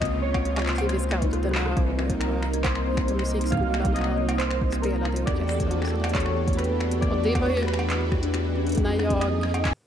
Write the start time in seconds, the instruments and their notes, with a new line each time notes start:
Already playing: analog synth bass C#2, analog synth pad C3 C#3 F4, synth keys D#5
0.02 kalimba C4, finger snap, kick, closed hi-hat
0.05 closed hi-hat
0.13 kalimba A#3
0.22 synth keys C#5
0.34 kalimba C4, finger snap, kick, cowbell
0.45 kalimba C4, closed hi-hat
0.56 kalimba C4, finger snap
0.59 finger snap
0.62 finger snap
0.65 kalimba A#3, synth keys C5, finger snap
0.67 finger snap, clap
0.70 finger snap
0.73 finger snap
0.76 finger snap, closed hi-hat, cowbell
0.89 kalimba C4, finger snap, closed hi-hat
1.00 kalimba C4
1.11 kalimba A#3, finger snap
1.22 kalimba D#4, kick, closed hi-hat
1.33 cross-stick, closed hi-hat
1.44 kalimba C4, cross-stick
1.51 kalimba C5, cross-stick, clap
1.59 cross-stick
1.66 cross-stick
1.77 analog synth bass C2, analog synth pad C3 A#3 D#4, kalimba C4, kick, closed hi-hat
1.88 kalimba C4
1.99 kalimba C4, finger snap
2.10 kalimba A#3, kick, closed hi-hat
2.19 synth keys A#4, finger snap, closed hi-hat
2.32 kalimba C4
2.42 kalimba C4, finger snap
2.53 kalimba C4, closed hi-hat
2.63 kalimba A#3, synth keys C5, kick, clap, closed hi-hat, cowbell
2.75 finger snap
2.86 kalimba C4
2.97 kalimba C4, finger snap, kick
3.08 kalimba C4, closed hi-hat
3.19 kalimba A#3, finger snap
3.41 kalimba C4, closed hi-hat
3.50 kalimba C4, synth keys F5, finger snap, kick, closed hi-hat
3.55 kick
3.57 kick
3.60 kalimba C4, kick
3.74 kalimba A#3, finger snap
3.85 kick, closed hi-hat
3.94 kalimba C4, synth keys D#5, finger snap, closed hi-hat
3.99 finger snap
4.01 finger snap
4.04 kalimba C4, finger snap
4.18 kalimba C4
4.29 kalimba A#3, finger snap, closed hi-hat, cowbell
4.38 synth keys C5, clap, closed hi-hat
4.51 kalimba C4, finger snap
4.61 kalimba C4, kick
4.72 kalimba C4, finger snap, closed hi-hat
4.82 kalimba A#3, synth keys A#4, closed hi-hat
5.05 kalimba C4, finger snap
5.16 kalimba C4, closed hi-hat
5.26 analog synth bass E2, analog synth pad E3 D4 F#4 G4 A4, kalimba B3, synth keys D5, finger snap, kick, closed hi-hat
5.38 kalimba A3
5.49 finger snap
5.60 kalimba B3, kick, closed hi-hat
5.71 kalimba B3, closed hi-hat
5.82 kalimba B3, finger snap
5.85 finger snap
5.87 finger snap
5.90 kalimba A3, finger snap
6.04 finger snap, closed hi-hat, cowbell
6.09 synth keys C#5, closed hi-hat
6.15 kalimba B3, kick, clap, closed hi-hat
6.20 closed hi-hat
6.26 kalimba B3, finger snap
6.37 kalimba B3
6.48 kalimba A3, kick, closed hi-hat
6.53 synth keys B4, closed hi-hat
6.59 finger snap, closed hi-hat
6.64 closed hi-hat
6.70 kalimba B3
6.81 kalimba B3, finger snap
6.91 kalimba B3, closed hi-hat
7.01 kalimba A3, analog synth pad B4, synth keys D5, finger snap, kick, closed hi-hat
7.24 kalimba B3
7.35 kalimba B3, finger snap, kick, closed hi-hat, cowbell
7.45 kalimba B3, synth keys C#5
7.57 kalimba A3, finger snap
7.63 synth keys B4, finger snap
7.68 finger snap
7.74 finger snap
7.79 kalimba B3, cowbell
7.90 kalimba B3, clap, closed hi-hat
8.01 kalimba B3
8.12 kalimba G4, finger snap, kick
8.23 kalimba D4, closed hi-hat
8.34 kalimba B3, finger snap, closed hi-hat
8.45 kalimba B4
8.56 kalimba C#4
8.67 kalimba D4, closed hi-hat
8.69 closed hi-hat
8.72 closed hi-hat
8.75 analog synth bass F2, analog synth pad D#4, synth texture D#5, kick, closed hi-hat
8.78 analog synth pad F3 G#4, closed hi-hat
8.88 kalimba C4
8.99 kalimba C4, finger snap
9.10 kalimba C4, kick, closed hi-hat
9.20 kalimba A#3, synth keys D#5, finger snap, closed hi-hat
9.43 kalimba C4, finger snap
9.54 kalimba C4, closed hi-hat, cowbell
9.64 kalimba C4, synth keys G#5, kick, clap, closed hi-hat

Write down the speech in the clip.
aktiv i scouterna och jag var, gick på musikskolan här och spelade i orkestrar och sådär. Och det var ju när jag